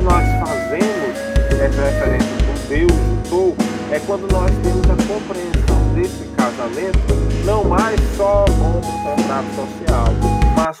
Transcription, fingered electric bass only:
0.10 G#1
1.51 G#1
2.05 B1
2.75 G1
2.89 G#1
4.30 G#1
4.84 B1
5.54 G1
5.68 G#1
7.10 G#1
7.63 B1
8.33 G1
8.47 G#1
9.89 G#1
10.42 B1

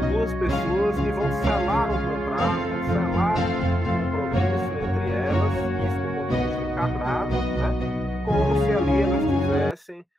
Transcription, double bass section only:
0.01 B1
0.49 C#2
0.97 C#2
1.21 C#2
1.44 C#2
1.69 C#2
1.93 C#2
2.41 F1
2.89 F1
3.12 F1
3.37 F1
3.62 F1
3.85 F1
4.34 F#1
4.82 F#1
5.07 F#1
5.31 F#1
5.55 F#1
5.81 F#1
6.31 B1
6.81 B1
7.06 B1
7.31 B1
7.57 B1
7.81 B1
8.30 C#2
8.80 C#2
9.28 F#1

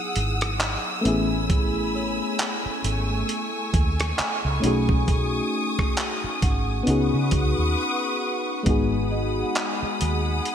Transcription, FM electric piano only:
Already playing: F#3 B3 D#4 E4 G#4
1.01 A3 B3 C#4
1.07 E4 G#4
4.60 A3 C#4 D#4
4.65 F#4 G#4
6.83 B3 C#4 D#4
6.89 F#4 G#4
8.63 G#3 B3 D#4
8.69 F#4 G#4

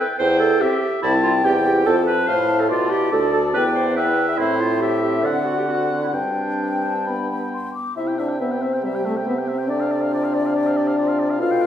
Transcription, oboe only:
Already playing: G5
0.18 G5
0.61 E5
1.03 A5
1.45 G5
2.28 F5
2.70 D5
3.12 D5
3.97 E5
4.39 C5
4.82 E5
5.25 F#5
6.13 G5
7.97 E5
8.07 G5
8.19 E5
8.29 G5
8.41 E5
8.51 G5
8.62 E5
8.74 G5
8.84 E5
8.95 G5
9.05 E5
9.17 G5
9.28 E5
9.39 G5
9.48 E5
9.58 G5
9.70 D5
9.80 F5
9.91 D5
10.01 F5
10.14 D5
10.24 F5
10.34 D5
10.46 F5
10.55 D5
10.67 F5
10.77 D5
10.87 F5
10.98 D5
11.08 F5
11.19 D5
11.30 F5
11.41 F5
11.51 G5
11.62 F5

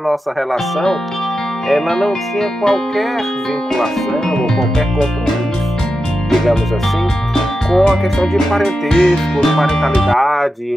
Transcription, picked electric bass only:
4.75 A#1
5.27 A#2
5.53 A#1
5.79 D2
6.05 G1
6.31 G#1
6.57 A#1
6.83 G1
7.22 A#1
7.61 G1
7.87 G2
8.13 F2
8.91 D#2
9.43 D#3
9.70 D#2
9.95 G2

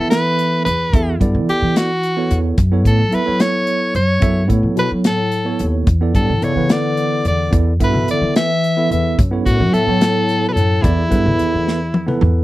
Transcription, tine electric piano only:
Already playing: B3
0.00 E4 A4 E5
0.93 B3 E4 A4 E5
1.20 B3 E4 A4 D5
2.17 B3 E4 A4 C#5
2.72 B3 E4 A4 C#5
3.11 B3 E4 A4 E5
3.25 B3 E4 A4 C#5
4.20 B3 E4 A4 E5
4.48 B3 E4 A4 C#5
5.45 B3 E4 A4 C#5
6.01 B3 E4 A4 D5
6.42 B3 E4 A4 D5
6.56 B3 E4 A4 B4
7.51 B3 E4 A4 D5
7.80 B3 E4 A4 E5
8.77 B3 E4 A4 E5
9.31 B3 E4 A4 C#5
9.72 B3 E4 A4 E5
9.87 B3 E4 A4 C#5
10.82 B3 E4 A4 D5
11.10 B3 E4 A4 B4
12.07 B3 E4 A4 B4

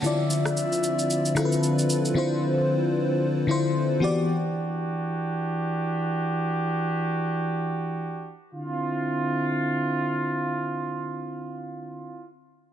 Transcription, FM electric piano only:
0.02 D3 C4 E4 F4 D5
1.35 D3 C4 E4 F4 A4
1.45 B4
2.14 D3 C4 E4 F4 C5
3.47 D3 C4 E4 F4
3.51 C5
4.00 E3 B3 F#4 G4 D5

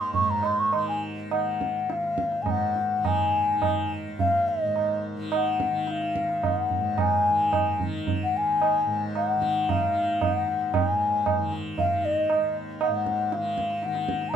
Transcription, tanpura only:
Already playing: D#2 G#2 D#3
0.17 G#2
0.73 D#3
1.30 D#3
1.86 D#2
2.42 G#2
2.98 D#3
3.53 D#3
4.07 D#2
4.62 G#2
5.16 D#3
5.70 D#3
6.23 D#2
6.77 G#2
7.29 D#3
7.81 D#3
8.33 D#2
8.85 G#2
9.36 D#3
9.87 D#3
10.37 D#2
10.89 G#2
11.39 D#3
11.88 D#3
12.37 D#2
12.88 G#2
13.36 D#3
13.85 D#3

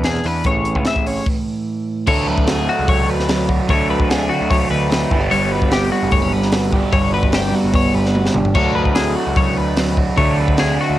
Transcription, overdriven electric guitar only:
2.07 D3 F#3 A3 D4
3.68 D3 F#3 A3 D4
5.12 G2 D3 G3 B3 D4
6.73 G2 D3 G3 B3 D4
8.55 D3 F#3 A3 D4
10.18 D3 F#3 A3 D4

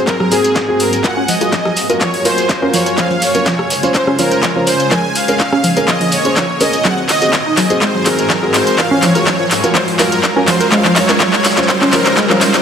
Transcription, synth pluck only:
0.07 F#3
0.20 F#3
0.56 F#3
1.17 C#4
1.28 F3
1.41 A#4
1.53 F3
1.65 F3
2.01 F3
2.62 C#4
2.73 F3
2.86 A#4
2.98 F3
3.10 F3
3.46 F3
4.07 C#4
4.19 F3
4.31 C5
4.43 F3
4.56 F3
4.91 F3
5.52 C#4
5.64 F3
5.77 A#4
5.88 F3
6.01 F3
6.36 F3
6.85 F#3
7.46 D#4
7.57 F#3
7.70 C5
7.82 G#3
7.94 F#3
8.30 F#3
8.91 C#4
9.03 F3
9.15 A#4
9.27 F#3
9.40 F3
9.75 F3
10.36 C#4
10.48 F3
10.60 A#4
10.72 G#3
10.85 F3
11.20 F3
11.81 C#4
11.93 F3
12.06 C5
12.17 G#3
12.30 F3

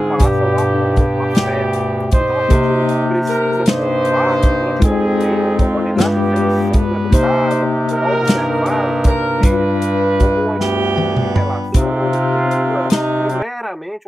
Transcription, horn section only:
Already playing: C4 F4 G#4
0.21 B3 D4 G4
0.99 B3 D4 G4
2.13 D#4 G4 C5
3.29 A#4
3.68 D#4 G4 C5
4.84 C4 D#4 G#4
5.61 F4
5.99 B3 D4 G4
6.76 B4
7.13 D#4 G4 C5
7.91 D#4 G4 A#4
8.69 A#4
9.08 A#4
9.45 D4 F4 B4
10.61 B3 D4 G4
11.76 C4 F4
12.91 D#4
13.28 C4 D#4 G4

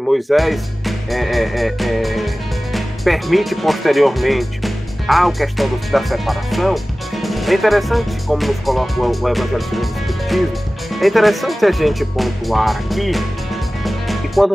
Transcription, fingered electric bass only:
0.39 G#1
1.09 G#1
1.34 G#1
2.04 F#1
2.27 G#1
2.98 G#1
4.16 G#1
4.87 G#1
5.11 G#1
5.82 F#1
6.05 G#1
6.77 G#1
7.36 G#1
7.71 G#1
7.83 C#2
7.94 F#1
8.66 F#1
8.90 F#1
9.60 E1
9.83 F#1
10.55 F#1
11.73 F#1
12.44 F#1
12.67 F#1
13.38 E1
13.62 F#1
14.32 F#1

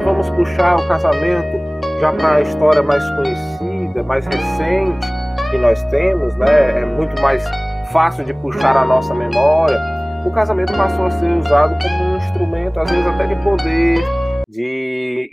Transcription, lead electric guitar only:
Already playing: D#5
0.59 C#5
0.78 C#5
1.12 D#5
1.83 C#5
2.19 D#5
2.72 D#5
2.91 F5
3.25 F#5
4.32 G#5
5.02 F#5
5.38 D#5
6.47 D#5
7.17 D#5
7.46 F5
7.53 F#5
8.61 A#5
9.33 G#5
9.68 F5
10.68 F#5
10.74 F5
11.46 F5
11.81 G#5
12.88 G#5
13.59 F#5
13.96 C#5

